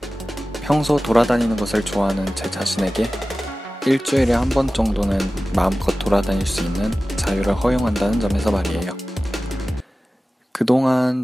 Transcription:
0.00 1.05 F#1 loud
0.00 3.44 F#3 medium
0.00 0.13 G#3 medium
0.00 3.44 C#4 medium
0.00 3.44 A4 medium
0.00 snare medium
0.00 closed hi-hat medium
0.00 riser medium
0.11 snare soft
0.20 0.35 F#3 medium
0.20 closed hi-hat medium
0.29 snare medium
0.29 closed hi-hat soft
0.37 0.47 C#4 medium
0.37 snare loud
0.37 closed hi-hat medium
0.55 0.65 G#3 medium
0.55 snare medium
0.55 closed hi-hat medium
0.72 0.87 F#3 medium
0.72 snare medium
0.72 closed hi-hat medium
0.80 snare medium
0.89 0.99 C#4 medium
0.89 closed hi-hat medium
0.89 closed hi-hat loud
0.98 snare medium
1.06 1.39 F#1 medium
1.06 1.16 G#3 medium
1.06 snare loud
1.06 closed hi-hat medium
1.15 snare medium
1.24 1.39 F#3 medium
1.24 snare medium
1.24 closed hi-hat medium
1.32 snare medium
1.41 1.91 F#1 loud
1.41 1.51 C#4 medium
1.41 snare medium
1.41 closed hi-hat medium
1.49 snare soft
1.58 1.68 G#3 medium
1.58 snare medium
1.58 closed hi-hat medium
1.67 snare medium
1.75 1.90 F#3 medium
1.75 snare loud
1.75 snare medium
1.75 closed hi-hat medium
1.84 snare soft
1.92 2.26 G#1 loud
1.92 2.03 C#4 medium
1.92 snare loud
1.92 snare medium
1.92 closed hi-hat medium
2.10 2.20 G#3 medium
2.10 snare loud
2.10 snare medium
2.10 closed hi-hat medium
2.27 2.43 C#2 loud
2.27 2.42 F#3 medium
2.27 snare medium
2.27 closed hi-hat medium
2.36 snare soft
2.44 2.77 F#2 medium
2.44 2.54 C#4 medium
2.44 snare medium
2.44 snare loud
2.44 closed hi-hat medium
2.53 snare soft
2.61 2.72 G#3 medium
2.61 snare medium
2.61 closed hi-hat medium
2.70 snare soft
2.79 3.29 A1 loud
2.79 2.94 F#3 medium
2.79 snare medium
2.79 closed hi-hat medium
2.87 snare medium
2.87 snare soft
2.96 3.06 C#4 medium
2.96 snare loud
2.96 closed hi-hat medium
3.04 snare medium
3.04 closed hi-hat soft
3.13 3.23 G#3 medium
3.13 snare loud
3.13 closed hi-hat medium
3.22 snare medium
3.30 3.48 C#2 loud
3.30 3.45 F#3 medium
3.30 snare loud
3.30 snare medium
3.30 closed hi-hat medium
3.35 snare medium
3.35 closed hi-hat medium
3.39 snare medium
3.39 closed hi-hat medium
3.43 snare medium
3.43 closed hi-hat medium
3.48 3.58 C#4 medium
3.65 3.75 F#3 medium
3.82 3.92 C#4 medium
3.82 snare medium
3.91 snare medium
3.99 4.05 F#4 medium
4.08 snare medium
4.17 4.67 F#1 loud
4.17 9.64 F#3 medium
4.17 9.80 C#4 medium
4.17 9.64 A4 medium
4.17 kick loud
4.17 closed hi-hat medium
4.17 crash loud
4.17 sub drop medium
4.25 snare soft
4.34 snare soft
4.34 closed hi-hat medium
4.42 kick loud
4.42 snare medium
4.51 snare loud
4.51 closed hi-hat medium
4.60 snare soft
4.68 5.01 G#1 loud
4.68 snare medium
4.68 closed hi-hat loud
4.68 closed hi-hat medium
4.77 kick medium
4.86 closed hi-hat medium
5.03 5.19 C#2 medium
5.03 closed hi-hat loud
5.03 closed hi-hat medium
5.11 kick loud
5.11 snare soft
5.20 6.57 F#1 medium
5.20 snare loud
5.20 closed hi-hat medium
5.29 snare medium
5.37 snare medium
5.37 closed hi-hat loud
5.37 closed hi-hat medium
5.46 snare soft
5.54 kick loud
5.54 closed hi-hat medium
5.63 snare soft
5.72 snare medium
5.72 closed hi-hat medium
5.72 closed hi-hat loud
5.80 kick medium
5.80 closed hi-hat soft
5.89 snare loud
5.89 closed hi-hat medium
6.06 snare medium
6.06 closed hi-hat loud
6.06 closed hi-hat medium
6.23 closed hi-hat medium
6.32 snare medium
6.41 kick loud
6.41 closed hi-hat loud
6.41 closed hi-hat medium
6.49 snare medium
6.58 6.91 F#1 loud
6.58 snare loud
6.58 closed hi-hat medium
6.67 snare medium
6.75 snare medium
6.75 closed hi-hat loud
6.75 closed hi-hat medium
6.84 snare medium
6.92 7.43 F#1 loud
6.92 kick loud
6.92 closed hi-hat medium
7.01 snare soft
7.10 snare medium
7.10 closed hi-hat medium
7.18 kick loud
7.18 snare medium
7.27 snare loud
7.27 closed hi-hat medium
7.36 snare soft
7.44 7.77 G#1 medium
7.44 snare medium
7.44 closed hi-hat medium
7.53 kick medium
7.61 closed hi-hat medium
7.79 7.94 C#2 loud
7.79 closed hi-hat medium
7.87 kick loud
7.87 snare soft
7.96 8.29 F#1 medium
7.96 snare loud
7.96 closed hi-hat medium
8.05 snare soft
8.13 snare medium
8.13 closed hi-hat medium
8.22 snare medium
8.30 8.81 C#2 loud
8.30 kick loud
8.30 closed hi-hat medium
8.39 snare soft
8.48 snare soft
8.48 closed hi-hat medium
8.56 kick medium
8.56 closed hi-hat soft
8.65 snare loud
8.65 closed hi-hat medium
8.82 snare medium
8.82 closed hi-hat medium
8.99 closed hi-hat medium
9.08 snare medium
9.16 9.67 G#1 loud
9.16 kick loud
9.16 closed hi-hat medium
9.25 snare medium
9.34 snare loud
9.34 closed hi-hat medium
9.42 snare medium
9.42 snare soft
9.51 snare medium
9.51 closed hi-hat medium
9.60 snare medium
9.68 9.80 C#2 loud
9.68 9.80 F3 medium
9.68 9.80 G#4 medium
9.68 kick loud
9.68 closed hi-hat medium
9.77 snare soft

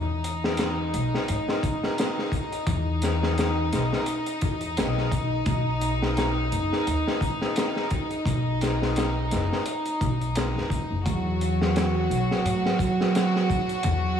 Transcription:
0.00 0.90 E2 medium
0.00 11.07 D#4 medium
0.24 closed hi-hat medium
0.44 snare medium
0.57 snare loud
0.57 closed hi-hat medium
0.94 1.11 B1 medium
0.94 closed hi-hat medium
1.14 snare soft
1.28 1.46 A2 medium
1.28 closed hi-hat medium
1.49 snare medium
1.63 kick medium
1.63 closed hi-hat medium
1.83 snare soft
1.98 snare loud
1.98 closed hi-hat medium
2.19 snare soft
2.32 kick medium
2.32 closed hi-hat medium
2.52 closed hi-hat soft
2.67 3.69 E2 medium
2.67 kick medium
2.67 closed hi-hat medium
3.02 snare medium
3.02 closed hi-hat medium
3.23 snare medium
3.38 snare loud
3.38 closed hi-hat medium
3.72 3.90 B1 medium
3.72 snare soft
3.72 closed hi-hat medium
3.93 snare soft
4.06 closed hi-hat medium
4.26 closed hi-hat soft
4.41 4.79 E2 medium
4.41 kick medium
4.41 closed hi-hat medium
4.61 closed hi-hat soft
4.77 5.44 B1 medium
4.77 snare loud
4.77 closed hi-hat medium
4.98 snare soft
5.12 kick medium
5.12 closed hi-hat medium
5.46 6.48 B1 loud
5.46 kick loud
5.46 closed hi-hat medium
5.81 closed hi-hat medium
6.02 snare medium
6.17 snare loud
6.17 closed hi-hat medium
6.52 6.69 F#1 medium
6.52 closed hi-hat medium
6.73 snare soft
6.87 7.04 D#2 medium
6.87 closed hi-hat medium
7.07 snare soft
7.21 kick medium
7.21 closed hi-hat medium
7.41 snare soft
7.56 snare loud
7.56 closed hi-hat medium
7.76 snare soft
7.90 kick medium
7.90 closed hi-hat medium
8.10 closed hi-hat soft
8.25 9.27 B1 medium
8.25 kick medium
8.25 closed hi-hat medium
8.61 snare medium
8.61 closed hi-hat medium
8.82 snare medium
8.96 snare loud
8.96 closed hi-hat medium
9.31 9.48 F#1 medium
9.31 snare soft
9.31 closed hi-hat medium
9.52 snare soft
9.65 closed hi-hat medium
9.85 closed hi-hat soft
10.01 10.52 B1 medium
10.01 kick medium
10.01 closed hi-hat medium
10.21 closed hi-hat soft
10.35 snare loud
10.35 closed hi-hat medium
10.56 10.85 F#1 medium
10.56 snare soft
10.70 kick medium
10.70 closed hi-hat medium
10.90 11.04 F#1 medium
11.05 12.07 E2 loud
11.05 14.19 F#3 medium
11.05 14.19 F#4 medium
11.05 kick loud
11.05 closed hi-hat medium
11.41 closed hi-hat medium
11.62 snare medium
11.76 snare loud
11.76 closed hi-hat medium
12.10 12.27 B1 medium
12.10 closed hi-hat medium
12.31 snare soft
12.45 12.62 A2 medium
12.45 closed hi-hat medium
12.66 snare soft
12.79 kick medium
12.79 closed hi-hat medium
13.01 snare soft
13.15 snare loud
13.15 closed hi-hat medium
13.36 snare soft
13.50 kick medium
13.50 closed hi-hat medium
13.69 closed hi-hat soft
13.83 14.19 E2 loud
13.83 kick loud
13.83 closed hi-hat medium

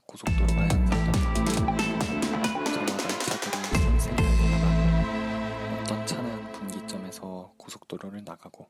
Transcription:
0.27 0.69 A1 loud
0.27 3.71 A3 medium
0.27 3.71 C4 medium
0.27 3.71 E4 medium
0.27 0.83 A4 loud
0.27 kick medium
0.27 snare soft
0.27 closed hi-hat medium
0.27 riser medium
0.49 closed hi-hat medium
0.70 0.90 B1 loud
0.70 kick medium
0.70 closed hi-hat medium
0.92 1.12 A1 medium
0.92 0.98 A3 medium
0.92 0.99 E4 medium
0.92 1.70 G4 medium
0.92 0.98 A4 loud
0.92 snare medium
1.14 kick loud
1.14 snare medium
1.14 closed hi-hat medium
1.35 1.99 A1 medium
1.35 closed hi-hat medium
1.46 1.57 A3 medium
1.46 1.57 E4 medium
1.46 1.57 A4 medium
1.46 snare medium
1.46 closed hi-hat soft
1.50 closed hi-hat medium
1.54 kick medium
1.54 closed hi-hat medium
1.57 closed hi-hat medium
1.68 low woodblock medium
1.79 2.36 A4 loud
1.79 snare medium
1.79 closed hi-hat medium
2.01 2.10 D2 loud
2.01 3.73 D3 medium
2.01 3.73 F4 medium
2.01 kick loud
2.01 snare medium
2.01 closed hi-hat medium
2.12 2.32 D2 loud
2.22 snare medium
2.22 closed hi-hat medium
2.33 2.53 D2 loud
2.44 3.66 B4 medium
2.44 kick medium
2.44 snare medium
2.44 closed hi-hat medium
2.55 2.97 D2 loud
2.55 low woodblock medium
2.66 2.72 D4 medium
2.66 2.72 A4 medium
2.66 2.72 D5 medium
2.66 snare medium
2.88 kick medium
2.88 snare medium
2.88 closed hi-hat medium
2.99 3.29 A1 loud
2.99 snare medium
3.09 snare loud
3.09 closed hi-hat medium
3.20 snare medium
3.20 closed hi-hat soft
3.24 closed hi-hat medium
3.28 kick loud
3.28 snare loud
3.28 closed hi-hat medium
3.31 closed hi-hat medium
3.42 snare medium
3.53 3.73 D2 loud
3.53 snare loud
3.53 closed hi-hat medium
3.53 low woodblock medium
3.64 snare medium
3.75 3.87 A1 loud
3.75 7.00 A2 medium
3.75 3.87 A3 medium
3.75 7.00 A3 medium
3.75 7.00 C4 medium
3.75 3.87 E4 medium
3.75 7.00 E4 medium
3.75 3.87 A4 medium
3.75 3.87 C5 medium
3.75 7.00 E5 medium
3.75 kick loud
3.75 snare medium
3.75 impact medium
4.18 5.01 A1 loud
4.18 7.44 A3 medium
4.18 7.44 E4 medium
4.18 7.44 A4 medium
4.18 7.44 C5 medium
4.18 kick loud
4.18 crash medium

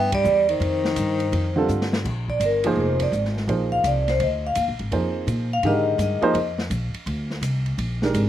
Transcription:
0.00 0.24 G2 medium
0.00 0.18 E3 soft
0.00 0.18 A3 soft
0.00 0.12 B3 medium
0.00 0.18 D4 soft
0.00 0.18 G4 soft
0.00 0.13 G5 medium
0.12 0.46 G3 medium
0.12 0.51 D5 medium
0.12 kick medium
0.12 ride medium
0.25 0.59 E2 medium
0.25 hi-hat pedal medium
0.49 1.65 D#3 medium
0.49 1.66 C5 medium
0.49 ride soft
0.60 0.95 F2 medium
0.60 ride medium
0.85 snare medium
0.96 1.32 G2 medium
0.96 hi-hat pedal medium
0.96 ride medium
1.20 ride soft
1.32 1.67 F2 medium
1.32 ride medium
1.56 2.02 D3 medium
1.56 2.02 G3 medium
1.56 2.03 C4 medium
1.56 2.03 F4 medium
1.56 2.03 A4 medium
1.69 2.04 G2 medium
1.69 hi-hat pedal medium
1.81 snare medium
1.93 snare medium
2.05 2.39 A#1 medium
2.05 kick medium
2.05 crash medium
2.28 2.41 D5 medium
2.28 kick medium
2.40 2.75 G1 medium
2.40 hi-hat pedal soft
2.40 ride medium
2.45 2.66 A#4 medium
2.64 3.10 F3 medium
2.64 3.11 A#3 medium
2.64 3.11 D#4 medium
2.64 3.11 G#4 medium
2.64 2.78 G#4 medium
2.64 3.11 C5 medium
2.64 ride medium
2.76 3.11 F1 medium
2.81 3.01 C5 medium
3.00 3.13 D5 medium
3.00 kick soft
3.00 ride medium
3.12 3.47 G#1 medium
3.12 hi-hat pedal soft
3.25 snare soft
3.37 snare soft
3.47 3.83 A#1 medium
3.47 4.48 F3 medium
3.47 4.49 A#3 soft
3.47 4.49 D#4 soft
3.47 4.49 G#4 soft
3.47 4.49 C5 medium
3.47 ride medium
3.72 3.84 F5 medium
3.72 kick soft
3.84 4.19 C2 medium
3.84 4.08 D5 medium
3.84 hi-hat pedal medium
3.84 ride medium
4.08 4.21 C5 medium
4.08 snare soft
4.08 ride soft
4.20 4.55 D2 medium
4.20 4.44 D#5 medium
4.20 ride medium
4.47 4.53 F5 medium
4.55 4.70 D#2 medium
4.55 hi-hat pedal soft
4.55 ride medium
4.68 4.79 A#1 medium
4.79 4.91 G#1 medium
4.79 ride soft
4.91 5.26 F2 medium
4.91 5.46 F3 soft
4.91 5.46 A#3 soft
4.91 5.47 D#4 soft
4.91 5.47 G#4 soft
4.91 5.47 C5 medium
4.91 ride medium
5.27 5.62 A#2 medium
5.27 hi-hat pedal soft
5.27 ride medium
5.53 5.65 F5 medium
5.63 5.98 G#2 medium
5.63 6.19 D3 medium
5.63 6.19 D#3 medium
5.63 6.19 G#3 medium
5.63 6.19 G4 medium
5.63 6.20 A#4 medium
5.63 5.99 D#5 medium
5.63 ride medium
5.98 6.21 G2 medium
5.98 hi-hat pedal medium
5.98 ride medium
6.02 6.56 D#5 medium
6.22 6.34 F3 medium
6.22 6.34 A#3 medium
6.22 6.34 D#4 medium
6.22 6.34 G#4 medium
6.22 6.34 C5 medium
6.22 muted upright bass stroke soft
6.22 ride soft
6.34 6.70 F2 medium
6.34 ride medium
6.58 snare medium
6.70 6.93 A#1 medium
6.70 hi-hat pedal soft
6.70 ride medium
6.94 muted upright bass stroke soft
6.94 ride soft
7.06 7.41 D2 medium
7.06 ride medium
7.30 snare soft
7.41 7.77 C2 medium
7.41 hi-hat pedal medium
7.41 ride medium
7.66 ride soft
7.78 8.13 A#1 medium
7.78 ride medium
8.02 8.29 D#3 medium
8.02 8.29 G#3 medium
8.02 8.29 D4 soft
8.02 8.29 G4 soft
8.02 8.29 A#4 medium
8.02 snare soft
8.14 8.29 G#1 medium
8.14 hi-hat pedal medium
8.14 ride medium

